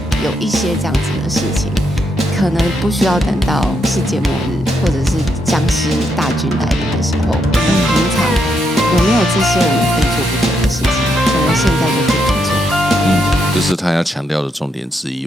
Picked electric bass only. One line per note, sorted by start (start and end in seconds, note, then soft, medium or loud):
0.13 0.30 D2 medium
0.34 0.51 D3 medium
0.54 0.71 D2 medium
0.75 0.91 F#1 medium
0.95 1.12 G1 medium
1.16 1.33 D2 medium
1.36 1.53 G1 medium
1.56 1.73 G1 medium
1.77 1.94 G1 medium
1.98 2.15 G1 medium
2.16 2.34 G1 medium
2.39 2.56 D2 medium
2.60 2.77 C2 medium
2.80 2.97 C2 medium
3.00 3.17 C2 medium
3.22 3.39 C2 medium
3.42 3.59 C2 medium
3.63 3.80 C3 medium
3.83 4.00 C2 medium
4.03 4.20 G2 medium
4.25 4.42 F1 medium
4.45 4.62 C2 medium
4.66 4.83 F1 medium
4.86 5.04 F1 medium
5.07 5.24 F1 medium
5.28 5.45 F1 medium
5.49 5.66 F1 medium
5.69 5.86 D#2 medium
5.90 6.07 D#2 medium
6.11 6.28 D#2 medium
6.32 6.49 D#2 medium
6.52 6.69 D#2 medium
6.71 6.88 D2 medium
6.92 7.10 D3 medium
7.13 7.30 D2 medium
7.33 7.51 D2 medium
7.54 7.73 A#1 medium
7.75 7.94 A#1 medium
7.95 8.14 A#1 medium
8.16 8.35 G1 medium
8.37 8.56 D#2 medium
8.58 8.76 D#3 medium
8.79 8.97 A1 medium
8.99 9.18 A#1 medium
9.20 9.39 A#1 medium
9.40 9.59 A#1 medium
9.60 9.79 A#1 medium
9.82 10.01 A#1 medium
10.02 10.21 A#1 medium
10.24 10.42 A#1 medium
10.45 10.82 B1 medium
10.84 11.03 C2 loud
11.06 11.24 C2 medium
11.27 11.45 C2 medium
11.48 11.66 A#1 medium
11.68 11.86 C3 medium
11.87 12.06 C3 medium
12.08 12.27 C2 medium
12.29 12.48 G1 medium
12.51 12.69 G1 medium
12.70 12.89 G1 medium
12.91 13.10 G1 medium
13.12 13.30 G1 medium
13.33 13.51 G1 medium
13.53 13.72 G1 medium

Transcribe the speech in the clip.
有一些这样子的事情，可能不需要等到世界末日或者是僵尸大军来临的时候，我们平常有没有这些我们非做不可的事情，我们现在就可以去做。嗯，这是他要强调的重点之一。